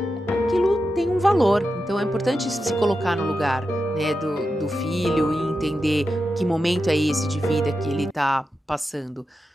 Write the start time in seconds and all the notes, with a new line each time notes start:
Already playing: C4 C5
0.11 G2
0.27 D2 A#3 A#4, frame drum
0.62 G4, frame drum
0.80 F2
0.96 G2, frame drum
1.30 A#3, frame drum
1.48 C3
1.64 D5
1.82 C3
1.98 G4, frame drum
2.32 A#2 C4 F5
2.66 G2 A#3 F5, frame drum
3.00 G4, frame drum
3.17 G3 D#5
3.34 G2, frame drum
3.68 A#3 D5
3.85 G3
4.03 D#5
4.36 G4 C5, frame drum
4.54 G2
4.71 C4 D5
4.88 G2
5.04 A#1 A#3 D#5, frame drum
5.39 G4
5.56 C2
5.73 G2
6.07 A#3, frame drum
6.24 G2
6.58 G2
6.75 G4, frame drum
7.09 G2 C4 D5
7.43 G2 A#3 F5, frame drum
7.77 G4, frame drum
7.95 G3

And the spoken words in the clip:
aquilo tem um valor. Então é importante se colocar no lugar né, do, do filho e entender que momento é esse de vida que ele está passando.